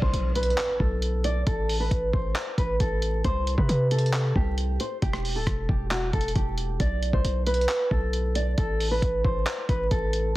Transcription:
0.00 0.13 B1 loud
0.00 0.34 C5 medium
0.00 kick loud
0.00 impact medium
0.13 0.56 B1 loud
0.13 closed hi-hat medium
0.35 0.77 B4 medium
0.35 closed hi-hat medium
0.43 closed hi-hat medium
0.50 closed hi-hat soft
0.58 clap loud
0.58 closed hi-hat medium
0.80 1.44 B1 loud
0.80 1.22 A4 medium
0.80 kick medium
1.02 closed hi-hat medium
1.24 1.41 D5 medium
1.24 closed hi-hat medium
1.47 1.89 A1 loud
1.47 1.78 A4 loud
1.47 kick loud
1.47 closed hi-hat medium
1.69 open hi-hat medium
1.80 2.11 B4 medium
1.91 2.12 A1 loud
1.91 kick loud
1.91 closed hi-hat medium
2.13 2.35 A1 loud
2.13 2.55 C5 medium
2.13 kick loud
2.36 clap loud
2.36 closed hi-hat medium
2.58 2.79 A1 loud
2.58 2.75 B4 medium
2.58 kick medium
2.58 closed hi-hat medium
2.80 3.23 A1 loud
2.80 3.22 A4 medium
2.80 kick loud
2.80 closed hi-hat medium
3.02 closed hi-hat medium
3.24 3.56 C2 loud
3.24 3.56 C5 loud
3.24 kick loud
3.24 closed hi-hat medium
3.47 closed hi-hat medium
3.58 3.68 C3 loud
3.58 3.89 B4 medium
3.58 kick medium
3.69 4.33 C3 loud
3.69 closed hi-hat medium
3.91 4.33 A4 medium
3.91 closed hi-hat medium
3.99 closed hi-hat medium
4.06 closed hi-hat soft
4.13 clap loud
4.13 closed hi-hat medium
4.36 4.78 C2 loud
4.36 4.77 G4 medium
4.36 kick medium
4.58 closed hi-hat medium
4.80 4.97 C5 medium
4.80 closed hi-hat medium
5.02 5.37 E1 loud
5.02 5.34 G4 loud
5.02 kick loud
5.02 closed hi-hat medium
5.13 cross-stick medium
5.25 open hi-hat medium
5.36 5.46 D1 loud
5.36 5.67 A4 medium
5.47 5.68 E1 loud
5.47 kick loud
5.47 cross-stick medium
5.47 closed hi-hat medium
5.69 6.12 E1 loud
5.69 5.86 G4 medium
5.69 kick loud
5.91 6.08 F#4 medium
5.91 clap loud
5.91 closed hi-hat medium
6.13 6.35 E1 loud
6.13 6.30 A4 medium
6.13 kick medium
6.13 closed hi-hat soft
6.21 closed hi-hat medium
6.28 closed hi-hat medium
6.35 6.78 E1 loud
6.35 6.77 G4 medium
6.35 kick loud
6.35 closed hi-hat medium
6.58 closed hi-hat medium
6.80 7.12 B1 loud
6.80 7.11 D5 loud
6.80 kick loud
6.80 closed hi-hat medium
7.03 closed hi-hat medium
7.13 7.24 B1 loud
7.13 7.45 C5 medium
7.13 kick medium
7.24 7.67 B1 loud
7.24 closed hi-hat medium
7.47 7.88 B4 medium
7.47 closed hi-hat medium
7.54 closed hi-hat medium
7.61 closed hi-hat soft
7.69 clap loud
7.69 closed hi-hat medium
7.91 8.55 B1 loud
7.91 8.33 A4 medium
7.91 kick medium
8.13 closed hi-hat medium
8.35 8.52 D5 medium
8.35 closed hi-hat medium
8.58 9.00 A1 loud
8.58 8.89 A4 loud
8.58 kick loud
8.58 closed hi-hat medium
8.80 open hi-hat medium
8.91 9.22 B4 medium
9.02 9.24 A1 loud
9.02 kick loud
9.02 closed hi-hat medium
9.24 9.46 A1 loud
9.24 9.66 C5 medium
9.24 kick loud
9.47 clap loud
9.47 closed hi-hat medium
9.69 9.90 A1 loud
9.69 9.86 B4 medium
9.69 kick medium
9.69 closed hi-hat medium
9.91 10.34 A1 loud
9.91 10.33 A4 medium
9.91 kick loud
9.91 closed hi-hat medium
10.13 closed hi-hat medium

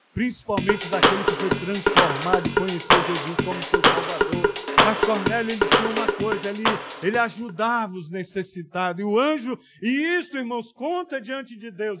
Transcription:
0.57 kick loud
0.57 closed hi-hat medium
0.57 ride medium
0.57 tambourine medium
0.57 shaker soft
0.69 cross-stick medium
0.80 open hi-hat loud
0.80 tambourine medium
0.80 shaker medium
0.92 snare medium
0.92 closed hi-hat medium
0.92 shaker medium
1.04 kick loud
1.04 cross-stick soft
1.04 snare loud
1.04 clap loud
1.04 closed hi-hat medium
1.04 ride medium
1.04 tambourine medium
1.04 shaker soft
1.28 cross-stick medium
1.28 open hi-hat loud
1.28 tambourine medium
1.28 shaker medium
1.40 snare soft
1.40 closed hi-hat medium
1.40 shaker medium
1.51 kick loud
1.51 cross-stick soft
1.51 closed hi-hat medium
1.51 ride medium
1.51 tambourine medium
1.51 shaker soft
1.74 open hi-hat loud
1.74 tambourine medium
1.74 shaker medium
1.86 cross-stick medium
1.86 snare medium
1.86 closed hi-hat medium
1.86 shaker soft
1.98 kick loud
1.98 snare loud
1.98 clap loud
1.98 closed hi-hat medium
1.98 ride medium
1.98 tambourine medium
1.98 shaker soft
2.10 cross-stick soft
2.10 closed hi-hat soft
2.16 closed hi-hat medium
2.21 open hi-hat loud
2.21 tambourine medium
2.21 shaker medium
2.33 cross-stick medium
2.33 closed hi-hat soft
2.33 closed hi-hat medium
2.33 shaker soft
2.45 kick loud
2.45 closed hi-hat medium
2.45 ride medium
2.45 tambourine medium
2.45 shaker soft
2.57 cross-stick medium
2.68 open hi-hat loud
2.68 tambourine medium
2.68 shaker medium
2.80 closed hi-hat medium
2.80 shaker medium
2.91 kick loud
2.91 cross-stick soft
2.91 snare loud
2.91 clap loud
2.91 closed hi-hat medium
2.91 ride medium
2.91 tambourine medium
2.91 shaker soft
3.04 snare soft
3.15 open hi-hat medium
3.15 open hi-hat loud
3.15 shaker medium
3.27 closed hi-hat medium
3.27 shaker medium
3.39 kick loud
3.39 cross-stick soft
3.39 closed hi-hat medium
3.39 ride medium
3.39 tambourine medium
3.39 shaker soft
3.50 snare soft
3.62 open hi-hat loud
3.62 tambourine medium
3.62 shaker loud
3.74 cross-stick medium
3.74 closed hi-hat medium
3.74 shaker medium
3.85 kick loud
3.85 snare loud
3.85 clap loud
3.85 closed hi-hat medium
3.85 ride medium
3.85 tambourine medium
3.85 shaker soft
3.97 cross-stick soft
3.97 closed hi-hat soft
4.03 closed hi-hat medium
4.09 open hi-hat loud
4.09 tambourine medium
4.09 shaker medium
4.21 cross-stick medium
4.21 closed hi-hat medium
4.21 shaker medium
4.32 kick loud
4.32 closed hi-hat medium
4.32 ride medium
4.32 tambourine medium
4.32 shaker soft
4.44 cross-stick medium
4.56 open hi-hat loud
4.56 tambourine medium
4.56 shaker medium
4.67 snare soft
4.67 closed hi-hat soft
4.67 shaker medium
4.79 kick loud
4.79 cross-stick soft
4.79 snare loud
4.79 clap loud
4.79 closed hi-hat medium
4.79 ride medium
4.79 tambourine medium
4.79 shaker soft
5.02 cross-stick medium
5.02 open hi-hat loud
5.02 tambourine medium
5.02 shaker loud
5.15 snare soft
5.15 closed hi-hat medium
5.15 shaker medium
5.26 kick loud
5.26 cross-stick soft
5.26 closed hi-hat medium
5.26 ride medium
5.26 tambourine medium
5.26 shaker soft
5.50 open hi-hat loud
5.50 tambourine medium
5.50 shaker loud
5.61 cross-stick medium
5.61 snare medium
5.61 closed hi-hat medium
5.61 shaker medium
5.73 kick loud
5.73 snare loud
5.73 clap loud
5.73 closed hi-hat medium
5.73 ride medium
5.73 tambourine medium
5.73 shaker soft
5.85 cross-stick soft
5.85 closed hi-hat soft
5.91 closed hi-hat medium
5.96 snare loud
5.96 open hi-hat loud
5.96 tambourine medium
5.96 shaker loud
6.08 cross-stick medium
6.08 closed hi-hat medium
6.08 shaker medium
6.19 kick loud
6.19 closed hi-hat medium
6.19 ride medium
6.19 tambourine medium
6.19 shaker soft
6.32 cross-stick medium
6.32 snare soft
6.43 open hi-hat loud
6.43 tambourine medium
6.43 shaker loud
6.55 closed hi-hat soft
6.55 shaker medium
6.66 kick loud
6.66 cross-stick soft
6.66 snare loud
6.66 clap loud
6.66 closed hi-hat medium
6.66 ride medium
6.66 tambourine medium
6.66 shaker soft
6.79 snare soft
6.90 open hi-hat loud
6.90 open hi-hat medium
6.90 shaker medium
7.02 closed hi-hat medium
7.02 shaker medium
7.14 kick loud
7.14 cross-stick soft
7.14 closed hi-hat medium
7.14 ride medium
7.14 tambourine medium
7.14 shaker soft
7.25 snare soft
7.37 open hi-hat loud
7.37 tambourine medium
7.37 shaker loud
7.49 cross-stick medium
7.49 closed hi-hat medium
7.49 shaker medium
7.60 kick loud
7.60 snare loud
7.60 clap loud
7.60 closed hi-hat medium
7.60 ride medium
7.60 tambourine medium
7.72 cross-stick soft
7.72 closed hi-hat soft
7.78 closed hi-hat medium
7.84 open hi-hat loud
7.84 tambourine medium
7.84 shaker medium
7.96 cross-stick medium
7.96 closed hi-hat medium
7.96 shaker medium

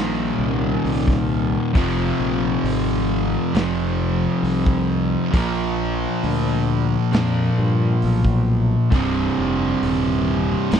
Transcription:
0.00 0.31 A#1 medium
0.00 1.71 D#2 medium
0.00 1.72 A#2 medium
0.00 1.72 A#2 loud
0.00 1.72 D#3 medium
0.00 1.73 D#3 loud
0.38 0.75 C2 loud
0.84 1.56 C2 medium
0.84 open hi-hat medium
1.08 kick medium
1.08 snare soft
1.74 2.11 F1 loud
1.74 3.51 F2 medium
1.74 3.52 C3 medium
1.74 3.56 F3 medium
1.74 kick loud
1.74 open hi-hat medium
2.19 2.55 A#1 loud
2.63 3.35 G#1 loud
2.63 open hi-hat medium
3.54 4.26 F1 medium
3.54 5.30 F2 medium
3.54 5.31 C3 medium
3.54 5.32 F3 medium
3.54 snare loud
3.54 open hi-hat medium
4.43 5.15 C2 medium
4.43 open hi-hat medium
4.66 kick loud
5.32 6.05 A#1 loud
5.32 7.09 A#2 medium
5.32 7.10 F3 loud
5.32 7.11 A#3 loud
5.32 kick loud
5.32 open hi-hat medium
6.23 6.95 D2 medium
6.23 open hi-hat medium
7.12 7.49 F2 medium
7.12 8.89 A#2 medium
7.12 8.90 F3 medium
7.12 8.90 A#3 medium
7.12 snare loud
7.12 open hi-hat medium
7.58 7.94 G2 medium
8.02 8.75 B1 loud
8.02 open hi-hat medium
8.25 kick medium
8.91 9.28 C1 loud
8.91 10.68 C2 medium
8.91 10.69 G2 medium
8.91 10.70 C3 loud
8.91 kick loud
8.91 open hi-hat medium
9.38 9.73 F1 medium
9.82 10.54 D#1 loud
9.82 open hi-hat medium
10.71 10.79 C1 medium
10.71 10.79 C2 medium
10.71 10.79 G2 medium
10.71 10.79 C3 medium
10.71 snare loud
10.71 open hi-hat medium

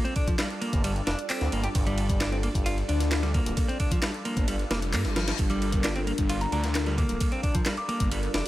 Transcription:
0.00 8.48 G3 medium
0.00 8.48 D4 medium
0.00 8.48 F4 medium
0.00 8.48 A4 medium
0.00 5.37 D5 loud
0.05 0.15 C4 loud
0.05 closed hi-hat soft
0.16 0.27 D4 medium
0.16 kick loud
0.16 ride medium
0.27 0.35 F3 loud
0.27 kick loud
0.27 closed hi-hat medium
0.39 0.46 G3 medium
0.39 snare loud
0.39 clap loud
0.39 closed hi-hat soft
0.39 ride medium
0.50 closed hi-hat soft
0.61 0.83 A#3 medium
0.61 ride medium
0.73 1.01 G1 medium
0.73 kick loud
0.73 closed hi-hat medium
0.84 0.91 G3 medium
0.84 closed hi-hat medium
0.84 ride medium
0.96 closed hi-hat soft
1.07 1.15 F1 medium
1.07 1.18 D4 medium
1.07 snare loud
1.07 ride medium
1.19 closed hi-hat medium
1.30 1.51 C4 medium
1.30 clap loud
1.30 closed hi-hat medium
1.30 open hi-hat medium
1.41 1.49 D2 medium
1.41 snare soft
1.41 closed hi-hat soft
1.52 1.68 G1 medium
1.52 1.63 A#3 medium
1.52 ride medium
1.64 1.68 G4 medium
1.64 closed hi-hat medium
1.75 2.48 G1 loud
1.75 kick loud
1.75 closed hi-hat medium
1.75 ride loud
1.87 2.19 G3 medium
1.87 closed hi-hat soft
1.87 ride soft
1.98 ride medium
2.09 kick loud
2.09 closed hi-hat medium
2.20 2.31 D4 medium
2.20 snare loud
2.20 clap loud
2.20 closed hi-hat medium
2.20 ride medium
2.32 2.36 C4 loud
2.32 closed hi-hat soft
2.43 2.48 A#3 medium
2.43 ride medium
2.55 2.83 G1 medium
2.55 kick loud
2.55 closed hi-hat medium
2.66 2.77 F4 loud
2.66 closed hi-hat medium
2.66 ride medium
2.78 closed hi-hat soft
2.89 3.40 D2 medium
2.89 2.99 D4 medium
2.89 ride medium
3.00 snare soft
3.00 closed hi-hat medium
3.11 snare loud
3.11 clap loud
3.11 closed hi-hat medium
3.11 ride medium
3.23 3.33 G3 medium
3.23 snare soft
3.23 closed hi-hat soft
3.34 3.67 A#3 medium
3.34 kick loud
3.34 ride medium
3.46 3.53 D1 medium
3.46 closed hi-hat medium
3.57 kick loud
3.57 closed hi-hat medium
3.57 ride medium
3.68 3.79 C4 loud
3.68 closed hi-hat soft
3.80 3.91 D4 medium
3.80 kick loud
3.80 ride medium
3.91 3.98 F3 loud
3.91 kick loud
3.91 closed hi-hat medium
4.02 4.10 G3 medium
4.02 snare loud
4.02 clap loud
4.02 closed hi-hat medium
4.02 ride medium
4.14 closed hi-hat soft
4.25 4.47 A#3 medium
4.25 ride medium
4.37 4.64 G1 medium
4.37 kick loud
4.37 closed hi-hat medium
4.48 4.55 G3 medium
4.48 closed hi-hat medium
4.48 ride medium
4.48 reverse cymbal medium
4.59 closed hi-hat soft
4.70 4.95 F1 medium
4.70 4.78 A#3 loud
4.70 snare loud
4.70 ride medium
4.82 closed hi-hat medium
4.93 5.06 G2 loud
4.93 5.01 A#3 loud
4.93 clap loud
4.93 closed hi-hat medium
4.93 open hi-hat medium
5.05 5.33 G1 medium
5.05 snare soft
5.05 closed hi-hat soft
5.16 5.26 F3 medium
5.16 snare loud
5.16 ride medium
5.28 5.32 F3 medium
5.28 snare loud
5.28 closed hi-hat medium
5.28 ride medium
5.38 6.12 G1 loud
5.38 8.48 A#4 medium
5.38 kick loud
5.38 closed hi-hat medium
5.38 ride medium
5.50 5.83 G3 medium
5.50 closed hi-hat soft
5.50 ride soft
5.62 ride medium
5.72 kick loud
5.72 closed hi-hat medium
5.84 5.94 D4 medium
5.84 snare loud
5.84 clap loud
5.84 closed hi-hat medium
5.84 ride medium
5.96 6.00 C4 loud
5.96 closed hi-hat soft
6.07 6.11 A#3 medium
6.07 ride medium
6.18 6.46 G1 medium
6.18 kick medium
6.18 closed hi-hat medium
6.29 6.40 F4 loud
6.29 closed hi-hat medium
6.29 ride medium
6.41 6.48 A#5 medium
6.41 closed hi-hat soft
6.52 7.03 D2 loud
6.52 6.63 D4 medium
6.52 6.60 A#5 medium
6.52 ride medium
6.64 snare soft
6.64 closed hi-hat medium
6.75 snare loud
6.75 clap loud
6.75 closed hi-hat medium
6.75 ride medium
6.86 6.97 G3 medium
6.86 snare soft
6.86 closed hi-hat soft
6.98 7.31 A#3 medium
6.98 kick medium
6.98 ride medium
7.09 7.17 D1 medium
7.09 closed hi-hat medium
7.20 kick loud
7.20 closed hi-hat medium
7.20 ride medium
7.32 7.42 C4 loud
7.32 closed hi-hat soft
7.43 7.54 D4 medium
7.43 kick loud
7.43 ride medium
7.55 7.62 F3 loud
7.55 kick loud
7.55 closed hi-hat medium
7.66 7.73 G3 medium
7.66 snare loud
7.66 clap loud
7.66 closed hi-hat medium
7.66 ride medium
7.77 7.85 D6 medium
7.77 closed hi-hat soft
7.89 8.10 A#3 medium
7.89 7.96 D6 medium
7.89 ride medium
8.00 8.28 G1 medium
8.00 kick loud
8.00 closed hi-hat medium
8.11 8.19 G3 medium
8.11 closed hi-hat medium
8.11 ride medium
8.23 closed hi-hat soft
8.34 8.42 F1 medium
8.34 8.45 D4 medium
8.34 snare loud
8.34 ride medium

